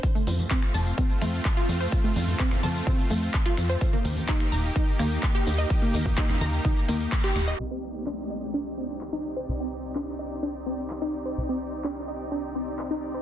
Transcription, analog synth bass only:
X:1
M:4/4
L:1/8
Q:1/4=127
K:Cdor
V:1 name="Analog synth bass" clef=bass
z F,, z F,,, z F,, z F,, | z F,, z F,, z F,, z F,, | z E,, z E,,, z E,, z E,, | z E,, z E,, z E,, z E,,, |
C,,8 | C,,8 | C,,8 |]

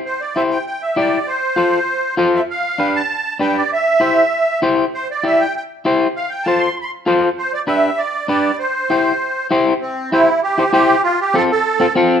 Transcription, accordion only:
X:1
M:4/4
L:1/16
Q:1/4=196
K:C
V:1 name="Accordion"
c2 d2 e2 g2 g2 e2 d4 | c12 z2 e2 | f6 a6 g2 d2 | e12 z4 |
c2 d2 e2 g2 g2 z6 | f2 g2 a2 c'2 c'/2 b/2 c' z6 | c2 d2 e4 d4 d4 | c12 z4 |
C4 E4 G4 G4 | F2 G2 A2 A6 z4 |]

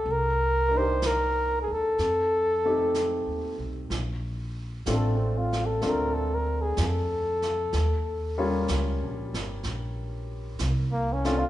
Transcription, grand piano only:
X:1
M:4/4
L:1/8
Q:"Swing" 1/4=63
K:Bb
V:1 name="Grand piano"
z [B,DEG]3 z [A,CEG]3 | z2 [A,CDF] z [A,CDF] z3 | z [G,B,_DF] z4 z [A,C=DF] |]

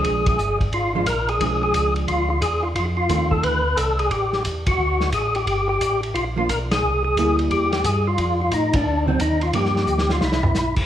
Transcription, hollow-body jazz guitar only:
X:1
M:4/4
L:1/8
Q:"Swing" 1/4=177
K:Gm
V:1 name="Hollow-body jazz guitar"
[F,_A,D]2 z3 [F,A,D] z2 | [F,^G,D]4- [F,G,D] z3 | z2 [E,A,C]3 z3 | z8 |
z4 z [F,B,D] z2 | z2 [G,B,=E]3 z3 | z4 z [D,^F,CE] z2 | [F,B,D]4 z4 |]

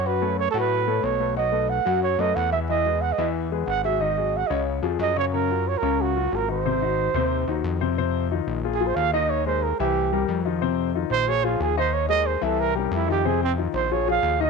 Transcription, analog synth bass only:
X:1
M:4/4
L:1/8
Q:1/4=182
K:G#phr
V:1 name="Analog synth bass" clef=bass
F,,3 A,,3 B,,,2- | B,,,3 F,,2 F,, E,,2- | E,,3 E,,3 G,,,2- | G,,,3 C,,2 ^E,, F,,2- |
F,,3 C,,3 G,,,2- | G,,,3 D,,2 D,, ^E,,2- | [K:Fm] ^E,,3 B,,,3 _E,,2- | E,,3 C,,3 F,,2- |
F,,3 B,,,3 E,,2- | E,,3 C,,3 F,,2- | F,,3 B,,,3 E,,2 |]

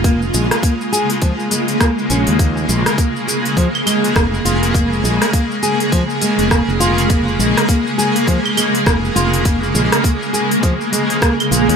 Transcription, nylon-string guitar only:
X:1
M:4/4
L:1/16
Q:"Swing 16ths" 1/4=102
K:Bbm
V:1 name="Nylon-string guitar"
B, z A,2 B,2 A z F,2 A,2 B,2 D z | B, z A,2 B,2 A z F,2 A,2 B,2 F2 | B, z A,2 B,2 A z F,2 A,2 B,2 F2 | B, z A,2 B,2 A z F,2 A,2 B,2 F2 |
B, z A,2 B,2 A z F,2 A,2 B,2 F2 |]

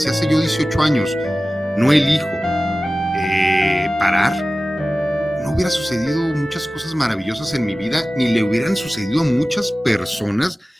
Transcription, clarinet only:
X:1
M:6/8
L:1/8
Q:3/8=50
K:Bm
V:1 name="Clarinet"
c A B d2 e | =f g g ^e2 ^d | d2 =c A2 z | B4- B z |]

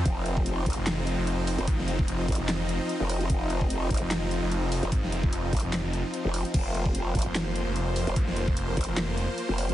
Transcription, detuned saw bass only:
X:1
M:4/4
L:1/16
Q:"Swing 16ths" 1/4=148
K:Fm
V:1 name="Detuned saw bass" clef=bass
z6 z F,,,4 F,,,4 z | A,,, F,,,3 F,,,2 z F,,,4 z4 z | z6 z F,,,4 F,,,4 z | A,,, F,,,3 F,,,2 z F,,,2 F,,,2 z4 z |
z6 z F,,,4 F,,,4 z | A,,, F,,,3 F,,,2 z F,,,4 z4 z |]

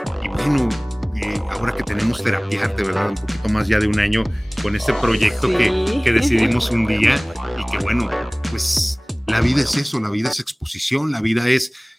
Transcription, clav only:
X:1
M:4/4
L:1/16
Q:"Swing 16ths" 1/4=93
K:Bm
V:1 name="Clav"
z2 [DFAB]12- [DFAB]2- | [DFAB]2 [DFAB] z8 z3 [DFAB] z | z2 [DFAc]12- [DFAc]2- | [DFAc]2 [DFAc] z12 [DFAc] |]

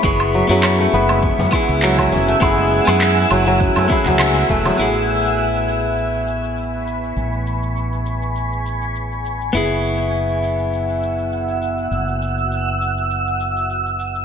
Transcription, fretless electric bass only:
X:1
M:4/4
L:1/16
Q:"Swing 16ths" 1/4=101
K:A
V:1 name="Fretless electric bass" clef=bass
F,,,2 z F,,2 z F,,,2 z F,, z C,,3 F,,, z | F,,,2 z F,,2 z F,,,2 z F,, z C,,2 z E,,, z | A,,,16 | A,,,16 |
F,,,16 | F,,,16 |]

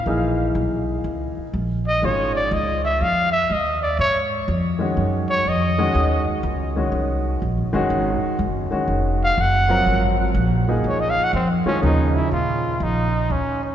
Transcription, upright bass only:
X:1
M:4/4
L:1/8
Q:"Swing" 1/4=122
K:Ebm
V:1 name="Upright bass" clef=bass
B,,,2 C,,2 D,, z B,,,2 | A,,,2 D,,2 F,,2 E,,2 | A,,2 F,,2 G,,2 F,,2 | E,, z D,,2 =C,,2 (3B,,, A,,, G,,, |
A,,, z G,,, z F,,,2 G,,,2 | A,,,2 B,,,2 D,, z F,, z | E,,2 B,,2 B,,,2 =D,,2 |]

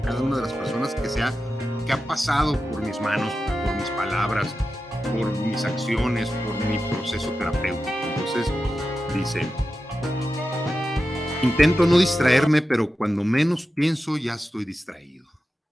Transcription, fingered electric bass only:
X:1
M:4/4
L:1/16
Q:"Swing 16ths" 1/4=96
K:Bbdor
V:1 name="Fingered electric bass" clef=bass
B,,,3 z3 C,, B,, B,,, B,, B,, B,,, C,, z B,,, C,, | E,,2 z4 E,,2 D,,2 B,,,2 z D,, z _C,, | C,,2 z4 B,,,4 A,,,2 z F,,, z =D,, | E,,2 z4 E,,2 D,,2 B,,,2 z D,, z _C,, |
C,,2 z4 F,,,4 G,,,4 F,,,2 |]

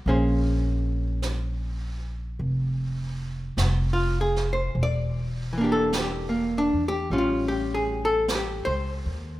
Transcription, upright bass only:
X:1
M:4/4
L:1/8
Q:"Swing" 1/4=51
K:Bblyd
V:1 name="Upright bass" clef=bass
B,,,4 F,,,2 F,,,2 | E,,,3 E,, A,,,2- (3A,,, ^C,, _E,, |]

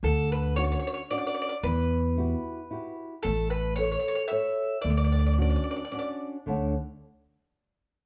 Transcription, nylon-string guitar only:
X:1
M:3/4
L:1/8
Q:"Swing" 1/4=112
K:D
V:1 name="Nylon-string guitar"
D,2 [CDF]2 [CDF]2 | E,2 [EFG]2 [EFG]2 | A,2 [ABc]2 [ABc]2 | D,2 [CDF]2 [CDF]2 |
[D,A,Dcfa] z4 z |]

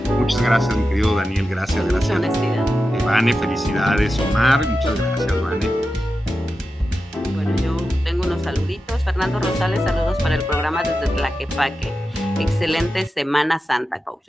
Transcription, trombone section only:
X:1
M:4/4
L:1/8
Q:"Swing" 1/4=184
K:A
V:1 name="Trombone section"
[F,B,DG] [G,DFB]4 z3 | z2 [E,G,B,D] [G,A,CE]2 [E,A,CF]2 [A,CDE]- | [A,CDE] [D,A,CF]2 [F,B,DG]4 z | z8 |
z8 | z8 | z8 | z8 |
z8 | z8 |]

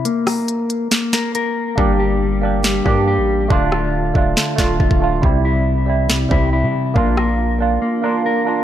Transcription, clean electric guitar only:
X:1
M:4/4
L:1/8
Q:1/4=139
K:Dm
V:1 name="Clean electric guitar"
B, B3 B, B B2 | G, G3 G, G G2 | D, F3 D, F F2 | C, E3 C, E E2 |
B, B3 B, B B2 |]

